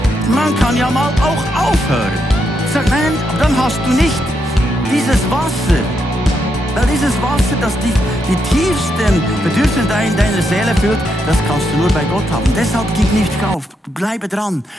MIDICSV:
0, 0, Header, 1, 6, 480
1, 0, Start_track
1, 0, Tempo, 563910
1, 41, Time_signature, 4, 2, 24, 8
1, 11527, End_track
2, 0, Start_track
2, 0, Title_t, "Lead electric guitar"
2, 0, Program_c, 0, 29
2, 283, Note_on_c, 0, 73, 91
2, 519, Note_off_c, 0, 73, 0
2, 523, Note_on_c, 0, 76, 91
2, 770, Note_off_c, 0, 76, 0
2, 772, Note_on_c, 0, 78, 102
2, 1011, Note_off_c, 0, 78, 0
2, 1015, Note_on_c, 0, 79, 98
2, 1959, Note_off_c, 0, 79, 0
2, 1962, Note_on_c, 0, 78, 86
2, 2652, Note_off_c, 0, 78, 0
2, 2652, Note_on_c, 0, 76, 86
2, 2924, Note_off_c, 0, 76, 0
2, 2924, Note_on_c, 0, 76, 84
2, 3613, Note_off_c, 0, 76, 0
2, 7260, Note_on_c, 0, 74, 98
2, 7742, Note_off_c, 0, 74, 0
2, 7745, Note_on_c, 0, 76, 86
2, 8462, Note_on_c, 0, 79, 112
2, 8480, Note_off_c, 0, 76, 0
2, 9143, Note_off_c, 0, 79, 0
2, 9164, Note_on_c, 0, 78, 103
2, 9407, Note_on_c, 0, 76, 82
2, 9415, Note_off_c, 0, 78, 0
2, 9641, Note_on_c, 0, 69, 69
2, 9656, Note_off_c, 0, 76, 0
2, 10330, Note_off_c, 0, 69, 0
2, 11527, End_track
3, 0, Start_track
3, 0, Title_t, "Overdriven electric guitar"
3, 0, Program_c, 1, 29
3, 39, Note_on_c, 1, 45, 67
3, 286, Note_on_c, 1, 55, 66
3, 523, Note_on_c, 1, 61, 68
3, 752, Note_on_c, 1, 52, 60
3, 990, Note_off_c, 1, 61, 0
3, 1000, Note_on_c, 1, 61, 79
3, 1235, Note_on_c, 1, 67, 76
3, 1242, Note_off_c, 1, 45, 0
3, 1465, Note_off_c, 1, 61, 0
3, 1475, Note_on_c, 1, 61, 66
3, 1486, Note_off_c, 1, 55, 0
3, 1723, Note_on_c, 1, 55, 79
3, 1959, Note_on_c, 1, 45, 66
3, 1960, Note_off_c, 1, 52, 0
3, 2192, Note_off_c, 1, 55, 0
3, 2202, Note_on_c, 1, 55, 68
3, 2433, Note_off_c, 1, 61, 0
3, 2441, Note_off_c, 1, 67, 0
3, 2443, Note_on_c, 1, 61, 69
3, 2689, Note_on_c, 1, 52, 70
3, 2919, Note_off_c, 1, 61, 0
3, 2929, Note_on_c, 1, 61, 77
3, 3164, Note_off_c, 1, 45, 0
3, 3168, Note_on_c, 1, 67, 71
3, 3392, Note_off_c, 1, 61, 0
3, 3403, Note_on_c, 1, 61, 63
3, 3406, Note_off_c, 1, 55, 0
3, 3647, Note_on_c, 1, 55, 77
3, 3884, Note_on_c, 1, 47, 72
3, 3886, Note_off_c, 1, 61, 0
3, 3888, Note_off_c, 1, 55, 0
3, 3889, Note_off_c, 1, 67, 0
3, 3890, Note_off_c, 1, 52, 0
3, 4128, Note_on_c, 1, 57, 65
3, 4369, Note_on_c, 1, 62, 72
3, 4610, Note_on_c, 1, 54, 67
3, 4841, Note_off_c, 1, 62, 0
3, 4851, Note_on_c, 1, 62, 72
3, 5088, Note_off_c, 1, 47, 0
3, 5089, Note_on_c, 1, 66, 76
3, 5327, Note_off_c, 1, 62, 0
3, 5338, Note_on_c, 1, 62, 65
3, 5567, Note_off_c, 1, 57, 0
3, 5570, Note_on_c, 1, 57, 75
3, 5802, Note_on_c, 1, 47, 67
3, 5811, Note_off_c, 1, 54, 0
3, 6037, Note_off_c, 1, 57, 0
3, 6041, Note_on_c, 1, 57, 75
3, 6277, Note_off_c, 1, 62, 0
3, 6287, Note_on_c, 1, 62, 64
3, 6291, Note_off_c, 1, 66, 0
3, 6530, Note_on_c, 1, 54, 61
3, 6763, Note_off_c, 1, 62, 0
3, 6774, Note_on_c, 1, 62, 76
3, 7008, Note_off_c, 1, 47, 0
3, 7010, Note_on_c, 1, 66, 79
3, 7238, Note_off_c, 1, 62, 0
3, 7249, Note_on_c, 1, 62, 67
3, 7487, Note_off_c, 1, 57, 0
3, 7491, Note_on_c, 1, 57, 81
3, 7727, Note_on_c, 1, 45, 65
3, 7731, Note_off_c, 1, 54, 0
3, 7731, Note_off_c, 1, 62, 0
3, 7732, Note_off_c, 1, 66, 0
3, 7966, Note_off_c, 1, 57, 0
3, 7969, Note_on_c, 1, 55, 75
3, 8212, Note_on_c, 1, 61, 72
3, 8453, Note_on_c, 1, 52, 64
3, 8682, Note_off_c, 1, 61, 0
3, 8686, Note_on_c, 1, 61, 78
3, 8926, Note_on_c, 1, 67, 77
3, 8952, Note_off_c, 1, 45, 0
3, 9153, Note_off_c, 1, 61, 0
3, 9163, Note_on_c, 1, 61, 66
3, 9189, Note_off_c, 1, 55, 0
3, 9405, Note_on_c, 1, 55, 79
3, 9638, Note_on_c, 1, 45, 72
3, 9873, Note_off_c, 1, 55, 0
3, 9883, Note_on_c, 1, 55, 71
3, 10117, Note_off_c, 1, 61, 0
3, 10127, Note_off_c, 1, 67, 0
3, 10127, Note_on_c, 1, 61, 68
3, 10359, Note_off_c, 1, 52, 0
3, 10363, Note_on_c, 1, 52, 58
3, 10594, Note_off_c, 1, 61, 0
3, 10605, Note_on_c, 1, 61, 77
3, 10840, Note_off_c, 1, 45, 0
3, 10849, Note_on_c, 1, 67, 73
3, 11070, Note_off_c, 1, 61, 0
3, 11080, Note_on_c, 1, 61, 61
3, 11081, Note_off_c, 1, 55, 0
3, 11320, Note_on_c, 1, 55, 74
3, 11527, Note_off_c, 1, 52, 0
3, 11527, Note_off_c, 1, 55, 0
3, 11527, Note_off_c, 1, 61, 0
3, 11527, Note_off_c, 1, 67, 0
3, 11527, End_track
4, 0, Start_track
4, 0, Title_t, "Overdriven electric guitar"
4, 0, Program_c, 2, 29
4, 52, Note_on_c, 2, 45, 67
4, 289, Note_on_c, 2, 52, 61
4, 512, Note_off_c, 2, 52, 0
4, 522, Note_on_c, 2, 52, 69
4, 761, Note_on_c, 2, 61, 78
4, 999, Note_on_c, 2, 55, 75
4, 1239, Note_on_c, 2, 67, 64
4, 1249, Note_off_c, 2, 45, 0
4, 1466, Note_off_c, 2, 61, 0
4, 1476, Note_on_c, 2, 61, 69
4, 1709, Note_off_c, 2, 67, 0
4, 1720, Note_on_c, 2, 67, 73
4, 1724, Note_off_c, 2, 52, 0
4, 1957, Note_on_c, 2, 45, 74
4, 2194, Note_on_c, 2, 52, 67
4, 2203, Note_off_c, 2, 55, 0
4, 2436, Note_off_c, 2, 52, 0
4, 2447, Note_on_c, 2, 52, 76
4, 2674, Note_off_c, 2, 61, 0
4, 2684, Note_on_c, 2, 61, 77
4, 2920, Note_on_c, 2, 55, 71
4, 2924, Note_off_c, 2, 67, 0
4, 3163, Note_off_c, 2, 45, 0
4, 3167, Note_on_c, 2, 67, 69
4, 3397, Note_off_c, 2, 61, 0
4, 3408, Note_on_c, 2, 61, 75
4, 3634, Note_off_c, 2, 67, 0
4, 3644, Note_on_c, 2, 67, 72
4, 3648, Note_off_c, 2, 52, 0
4, 3885, Note_off_c, 2, 55, 0
4, 3885, Note_on_c, 2, 47, 66
4, 3886, Note_off_c, 2, 67, 0
4, 3888, Note_off_c, 2, 61, 0
4, 4125, Note_on_c, 2, 54, 67
4, 4362, Note_off_c, 2, 54, 0
4, 4372, Note_on_c, 2, 54, 68
4, 4608, Note_on_c, 2, 62, 77
4, 4851, Note_on_c, 2, 57, 67
4, 5084, Note_on_c, 2, 66, 72
4, 5089, Note_off_c, 2, 47, 0
4, 5315, Note_off_c, 2, 62, 0
4, 5326, Note_on_c, 2, 62, 66
4, 5546, Note_off_c, 2, 66, 0
4, 5556, Note_on_c, 2, 66, 66
4, 5572, Note_off_c, 2, 54, 0
4, 5803, Note_on_c, 2, 47, 70
4, 6046, Note_on_c, 2, 54, 67
4, 6281, Note_off_c, 2, 54, 0
4, 6291, Note_on_c, 2, 54, 75
4, 6515, Note_off_c, 2, 62, 0
4, 6526, Note_on_c, 2, 62, 76
4, 6765, Note_off_c, 2, 66, 0
4, 6767, Note_off_c, 2, 57, 0
4, 6771, Note_on_c, 2, 57, 77
4, 7008, Note_off_c, 2, 47, 0
4, 7008, Note_on_c, 2, 66, 66
4, 7235, Note_off_c, 2, 62, 0
4, 7245, Note_on_c, 2, 62, 69
4, 7477, Note_off_c, 2, 66, 0
4, 7487, Note_on_c, 2, 66, 67
4, 7492, Note_off_c, 2, 54, 0
4, 7729, Note_off_c, 2, 62, 0
4, 7730, Note_off_c, 2, 66, 0
4, 7731, Note_on_c, 2, 45, 68
4, 7966, Note_on_c, 2, 52, 71
4, 8204, Note_off_c, 2, 52, 0
4, 8207, Note_on_c, 2, 52, 70
4, 8449, Note_on_c, 2, 61, 76
4, 8691, Note_off_c, 2, 57, 0
4, 8694, Note_on_c, 2, 55, 74
4, 8926, Note_on_c, 2, 67, 75
4, 8951, Note_off_c, 2, 45, 0
4, 9164, Note_off_c, 2, 61, 0
4, 9167, Note_on_c, 2, 61, 66
4, 9392, Note_off_c, 2, 67, 0
4, 9403, Note_on_c, 2, 67, 73
4, 9643, Note_on_c, 2, 45, 67
4, 9881, Note_off_c, 2, 52, 0
4, 9884, Note_on_c, 2, 52, 66
4, 9891, Note_off_c, 2, 55, 0
4, 10114, Note_off_c, 2, 52, 0
4, 10125, Note_on_c, 2, 52, 71
4, 10353, Note_off_c, 2, 61, 0
4, 10363, Note_on_c, 2, 61, 73
4, 10603, Note_off_c, 2, 67, 0
4, 10605, Note_on_c, 2, 55, 75
4, 10842, Note_off_c, 2, 45, 0
4, 10843, Note_on_c, 2, 67, 74
4, 11071, Note_off_c, 2, 61, 0
4, 11081, Note_on_c, 2, 61, 68
4, 11310, Note_off_c, 2, 67, 0
4, 11320, Note_on_c, 2, 67, 67
4, 11321, Note_off_c, 2, 52, 0
4, 11527, Note_off_c, 2, 55, 0
4, 11527, Note_off_c, 2, 61, 0
4, 11527, Note_off_c, 2, 67, 0
4, 11527, End_track
5, 0, Start_track
5, 0, Title_t, "Picked electric bass"
5, 0, Program_c, 3, 34
5, 40, Note_on_c, 3, 33, 79
5, 252, Note_off_c, 3, 33, 0
5, 284, Note_on_c, 3, 43, 89
5, 495, Note_off_c, 3, 43, 0
5, 521, Note_on_c, 3, 33, 95
5, 733, Note_off_c, 3, 33, 0
5, 759, Note_on_c, 3, 33, 90
5, 972, Note_off_c, 3, 33, 0
5, 998, Note_on_c, 3, 33, 81
5, 1212, Note_off_c, 3, 33, 0
5, 1241, Note_on_c, 3, 33, 92
5, 1454, Note_off_c, 3, 33, 0
5, 1480, Note_on_c, 3, 37, 84
5, 1693, Note_off_c, 3, 37, 0
5, 1723, Note_on_c, 3, 33, 96
5, 1936, Note_off_c, 3, 33, 0
5, 1964, Note_on_c, 3, 33, 77
5, 2176, Note_off_c, 3, 33, 0
5, 2203, Note_on_c, 3, 33, 86
5, 2416, Note_off_c, 3, 33, 0
5, 2444, Note_on_c, 3, 33, 92
5, 2657, Note_off_c, 3, 33, 0
5, 2687, Note_on_c, 3, 33, 77
5, 2899, Note_off_c, 3, 33, 0
5, 2923, Note_on_c, 3, 33, 90
5, 3348, Note_off_c, 3, 33, 0
5, 3408, Note_on_c, 3, 28, 80
5, 3620, Note_off_c, 3, 28, 0
5, 3645, Note_on_c, 3, 38, 86
5, 3888, Note_on_c, 3, 35, 89
5, 3901, Note_off_c, 3, 38, 0
5, 4100, Note_off_c, 3, 35, 0
5, 4118, Note_on_c, 3, 45, 89
5, 4334, Note_off_c, 3, 45, 0
5, 4367, Note_on_c, 3, 35, 92
5, 4579, Note_off_c, 3, 35, 0
5, 4606, Note_on_c, 3, 35, 81
5, 4819, Note_off_c, 3, 35, 0
5, 4847, Note_on_c, 3, 35, 85
5, 5060, Note_off_c, 3, 35, 0
5, 5081, Note_on_c, 3, 35, 91
5, 5297, Note_off_c, 3, 35, 0
5, 5332, Note_on_c, 3, 38, 83
5, 5543, Note_off_c, 3, 38, 0
5, 5568, Note_on_c, 3, 35, 88
5, 5781, Note_off_c, 3, 35, 0
5, 5812, Note_on_c, 3, 35, 86
5, 6024, Note_off_c, 3, 35, 0
5, 6042, Note_on_c, 3, 35, 89
5, 6258, Note_off_c, 3, 35, 0
5, 6292, Note_on_c, 3, 35, 93
5, 6504, Note_off_c, 3, 35, 0
5, 6524, Note_on_c, 3, 35, 83
5, 6739, Note_off_c, 3, 35, 0
5, 6773, Note_on_c, 3, 35, 84
5, 7196, Note_off_c, 3, 35, 0
5, 7251, Note_on_c, 3, 30, 89
5, 7463, Note_off_c, 3, 30, 0
5, 7485, Note_on_c, 3, 40, 90
5, 7700, Note_off_c, 3, 40, 0
5, 7728, Note_on_c, 3, 33, 84
5, 7942, Note_off_c, 3, 33, 0
5, 7969, Note_on_c, 3, 43, 84
5, 8182, Note_off_c, 3, 43, 0
5, 8209, Note_on_c, 3, 33, 88
5, 8422, Note_off_c, 3, 33, 0
5, 8446, Note_on_c, 3, 33, 86
5, 8660, Note_off_c, 3, 33, 0
5, 8687, Note_on_c, 3, 33, 97
5, 8900, Note_off_c, 3, 33, 0
5, 8924, Note_on_c, 3, 33, 101
5, 9139, Note_off_c, 3, 33, 0
5, 9168, Note_on_c, 3, 37, 83
5, 9380, Note_off_c, 3, 37, 0
5, 9407, Note_on_c, 3, 33, 91
5, 9620, Note_off_c, 3, 33, 0
5, 9649, Note_on_c, 3, 33, 86
5, 9861, Note_off_c, 3, 33, 0
5, 9886, Note_on_c, 3, 33, 82
5, 10099, Note_off_c, 3, 33, 0
5, 10124, Note_on_c, 3, 33, 82
5, 10337, Note_off_c, 3, 33, 0
5, 10369, Note_on_c, 3, 33, 86
5, 10580, Note_off_c, 3, 33, 0
5, 10603, Note_on_c, 3, 33, 88
5, 11026, Note_off_c, 3, 33, 0
5, 11083, Note_on_c, 3, 28, 78
5, 11294, Note_off_c, 3, 28, 0
5, 11327, Note_on_c, 3, 38, 91
5, 11527, Note_off_c, 3, 38, 0
5, 11527, End_track
6, 0, Start_track
6, 0, Title_t, "Drums"
6, 35, Note_on_c, 9, 42, 64
6, 39, Note_on_c, 9, 36, 98
6, 120, Note_off_c, 9, 42, 0
6, 124, Note_off_c, 9, 36, 0
6, 280, Note_on_c, 9, 42, 75
6, 366, Note_off_c, 9, 42, 0
6, 401, Note_on_c, 9, 42, 69
6, 486, Note_off_c, 9, 42, 0
6, 518, Note_on_c, 9, 42, 72
6, 520, Note_on_c, 9, 36, 107
6, 525, Note_on_c, 9, 38, 114
6, 603, Note_off_c, 9, 42, 0
6, 605, Note_off_c, 9, 36, 0
6, 610, Note_off_c, 9, 38, 0
6, 762, Note_on_c, 9, 42, 66
6, 847, Note_off_c, 9, 42, 0
6, 876, Note_on_c, 9, 42, 73
6, 961, Note_off_c, 9, 42, 0
6, 993, Note_on_c, 9, 42, 70
6, 999, Note_on_c, 9, 36, 102
6, 1078, Note_off_c, 9, 42, 0
6, 1084, Note_off_c, 9, 36, 0
6, 1237, Note_on_c, 9, 42, 72
6, 1322, Note_off_c, 9, 42, 0
6, 1357, Note_on_c, 9, 42, 53
6, 1442, Note_off_c, 9, 42, 0
6, 1473, Note_on_c, 9, 42, 66
6, 1479, Note_on_c, 9, 36, 116
6, 1480, Note_on_c, 9, 38, 110
6, 1558, Note_off_c, 9, 42, 0
6, 1564, Note_off_c, 9, 36, 0
6, 1565, Note_off_c, 9, 38, 0
6, 1717, Note_on_c, 9, 42, 63
6, 1802, Note_off_c, 9, 42, 0
6, 1839, Note_on_c, 9, 42, 62
6, 1924, Note_off_c, 9, 42, 0
6, 1962, Note_on_c, 9, 36, 100
6, 1963, Note_on_c, 9, 42, 61
6, 2047, Note_off_c, 9, 36, 0
6, 2048, Note_off_c, 9, 42, 0
6, 2204, Note_on_c, 9, 42, 64
6, 2289, Note_off_c, 9, 42, 0
6, 2439, Note_on_c, 9, 42, 69
6, 2443, Note_on_c, 9, 36, 107
6, 2446, Note_on_c, 9, 38, 107
6, 2524, Note_off_c, 9, 42, 0
6, 2529, Note_off_c, 9, 36, 0
6, 2531, Note_off_c, 9, 38, 0
6, 2684, Note_on_c, 9, 42, 58
6, 2769, Note_off_c, 9, 42, 0
6, 2803, Note_on_c, 9, 42, 70
6, 2888, Note_off_c, 9, 42, 0
6, 2922, Note_on_c, 9, 42, 67
6, 2924, Note_on_c, 9, 36, 114
6, 3007, Note_off_c, 9, 42, 0
6, 3010, Note_off_c, 9, 36, 0
6, 3166, Note_on_c, 9, 42, 70
6, 3251, Note_off_c, 9, 42, 0
6, 3290, Note_on_c, 9, 42, 57
6, 3375, Note_off_c, 9, 42, 0
6, 3408, Note_on_c, 9, 36, 108
6, 3409, Note_on_c, 9, 42, 72
6, 3416, Note_on_c, 9, 38, 114
6, 3493, Note_off_c, 9, 36, 0
6, 3495, Note_off_c, 9, 42, 0
6, 3501, Note_off_c, 9, 38, 0
6, 3647, Note_on_c, 9, 42, 67
6, 3732, Note_off_c, 9, 42, 0
6, 3888, Note_on_c, 9, 36, 104
6, 3890, Note_on_c, 9, 42, 63
6, 3973, Note_off_c, 9, 36, 0
6, 3975, Note_off_c, 9, 42, 0
6, 4130, Note_on_c, 9, 42, 74
6, 4215, Note_off_c, 9, 42, 0
6, 4251, Note_on_c, 9, 42, 69
6, 4336, Note_off_c, 9, 42, 0
6, 4369, Note_on_c, 9, 36, 111
6, 4372, Note_on_c, 9, 42, 74
6, 4379, Note_on_c, 9, 38, 122
6, 4454, Note_off_c, 9, 36, 0
6, 4457, Note_off_c, 9, 42, 0
6, 4464, Note_off_c, 9, 38, 0
6, 4612, Note_on_c, 9, 42, 70
6, 4697, Note_off_c, 9, 42, 0
6, 4733, Note_on_c, 9, 42, 75
6, 4740, Note_on_c, 9, 38, 36
6, 4818, Note_off_c, 9, 42, 0
6, 4825, Note_off_c, 9, 38, 0
6, 4849, Note_on_c, 9, 36, 112
6, 4850, Note_on_c, 9, 42, 75
6, 4934, Note_off_c, 9, 36, 0
6, 4935, Note_off_c, 9, 42, 0
6, 5093, Note_on_c, 9, 42, 73
6, 5178, Note_off_c, 9, 42, 0
6, 5212, Note_on_c, 9, 42, 51
6, 5297, Note_off_c, 9, 42, 0
6, 5329, Note_on_c, 9, 42, 73
6, 5330, Note_on_c, 9, 36, 110
6, 5336, Note_on_c, 9, 38, 113
6, 5414, Note_off_c, 9, 42, 0
6, 5415, Note_off_c, 9, 36, 0
6, 5421, Note_off_c, 9, 38, 0
6, 5568, Note_on_c, 9, 42, 65
6, 5654, Note_off_c, 9, 42, 0
6, 5690, Note_on_c, 9, 42, 63
6, 5775, Note_off_c, 9, 42, 0
6, 5810, Note_on_c, 9, 36, 89
6, 5810, Note_on_c, 9, 42, 63
6, 5895, Note_off_c, 9, 42, 0
6, 5896, Note_off_c, 9, 36, 0
6, 6055, Note_on_c, 9, 42, 71
6, 6140, Note_off_c, 9, 42, 0
6, 6291, Note_on_c, 9, 36, 116
6, 6291, Note_on_c, 9, 42, 68
6, 6298, Note_on_c, 9, 38, 102
6, 6376, Note_off_c, 9, 36, 0
6, 6376, Note_off_c, 9, 42, 0
6, 6383, Note_off_c, 9, 38, 0
6, 6536, Note_on_c, 9, 42, 54
6, 6621, Note_off_c, 9, 42, 0
6, 6650, Note_on_c, 9, 42, 69
6, 6736, Note_off_c, 9, 42, 0
6, 6771, Note_on_c, 9, 36, 116
6, 6772, Note_on_c, 9, 42, 66
6, 6856, Note_off_c, 9, 36, 0
6, 6857, Note_off_c, 9, 42, 0
6, 7015, Note_on_c, 9, 42, 71
6, 7100, Note_off_c, 9, 42, 0
6, 7129, Note_on_c, 9, 42, 60
6, 7214, Note_off_c, 9, 42, 0
6, 7242, Note_on_c, 9, 42, 76
6, 7248, Note_on_c, 9, 36, 122
6, 7249, Note_on_c, 9, 38, 118
6, 7327, Note_off_c, 9, 42, 0
6, 7333, Note_off_c, 9, 36, 0
6, 7334, Note_off_c, 9, 38, 0
6, 7488, Note_on_c, 9, 42, 68
6, 7573, Note_off_c, 9, 42, 0
6, 7721, Note_on_c, 9, 42, 60
6, 7728, Note_on_c, 9, 36, 92
6, 7806, Note_off_c, 9, 42, 0
6, 7813, Note_off_c, 9, 36, 0
6, 7972, Note_on_c, 9, 42, 72
6, 8057, Note_off_c, 9, 42, 0
6, 8089, Note_on_c, 9, 42, 74
6, 8174, Note_off_c, 9, 42, 0
6, 8208, Note_on_c, 9, 42, 71
6, 8209, Note_on_c, 9, 36, 118
6, 8215, Note_on_c, 9, 38, 101
6, 8293, Note_off_c, 9, 42, 0
6, 8295, Note_off_c, 9, 36, 0
6, 8300, Note_off_c, 9, 38, 0
6, 8446, Note_on_c, 9, 42, 69
6, 8531, Note_off_c, 9, 42, 0
6, 8565, Note_on_c, 9, 42, 81
6, 8650, Note_off_c, 9, 42, 0
6, 8684, Note_on_c, 9, 42, 71
6, 8687, Note_on_c, 9, 36, 107
6, 8769, Note_off_c, 9, 42, 0
6, 8772, Note_off_c, 9, 36, 0
6, 8922, Note_on_c, 9, 42, 77
6, 9008, Note_off_c, 9, 42, 0
6, 9043, Note_on_c, 9, 42, 63
6, 9128, Note_off_c, 9, 42, 0
6, 9165, Note_on_c, 9, 42, 74
6, 9168, Note_on_c, 9, 36, 114
6, 9172, Note_on_c, 9, 38, 107
6, 9250, Note_off_c, 9, 42, 0
6, 9253, Note_off_c, 9, 36, 0
6, 9257, Note_off_c, 9, 38, 0
6, 9409, Note_on_c, 9, 42, 70
6, 9494, Note_off_c, 9, 42, 0
6, 9522, Note_on_c, 9, 42, 66
6, 9607, Note_off_c, 9, 42, 0
6, 9643, Note_on_c, 9, 42, 64
6, 9647, Note_on_c, 9, 36, 97
6, 9729, Note_off_c, 9, 42, 0
6, 9732, Note_off_c, 9, 36, 0
6, 9888, Note_on_c, 9, 42, 67
6, 9973, Note_off_c, 9, 42, 0
6, 10122, Note_on_c, 9, 42, 64
6, 10125, Note_on_c, 9, 36, 112
6, 10129, Note_on_c, 9, 38, 114
6, 10207, Note_off_c, 9, 42, 0
6, 10210, Note_off_c, 9, 36, 0
6, 10214, Note_off_c, 9, 38, 0
6, 10367, Note_on_c, 9, 42, 56
6, 10452, Note_off_c, 9, 42, 0
6, 10490, Note_on_c, 9, 42, 72
6, 10496, Note_on_c, 9, 38, 36
6, 10575, Note_off_c, 9, 42, 0
6, 10582, Note_off_c, 9, 38, 0
6, 10605, Note_on_c, 9, 36, 123
6, 10605, Note_on_c, 9, 42, 67
6, 10690, Note_off_c, 9, 36, 0
6, 10690, Note_off_c, 9, 42, 0
6, 10841, Note_on_c, 9, 42, 73
6, 10927, Note_off_c, 9, 42, 0
6, 10969, Note_on_c, 9, 42, 58
6, 11054, Note_off_c, 9, 42, 0
6, 11085, Note_on_c, 9, 36, 103
6, 11088, Note_on_c, 9, 42, 72
6, 11095, Note_on_c, 9, 38, 116
6, 11170, Note_off_c, 9, 36, 0
6, 11173, Note_off_c, 9, 42, 0
6, 11180, Note_off_c, 9, 38, 0
6, 11328, Note_on_c, 9, 42, 65
6, 11413, Note_off_c, 9, 42, 0
6, 11527, End_track
0, 0, End_of_file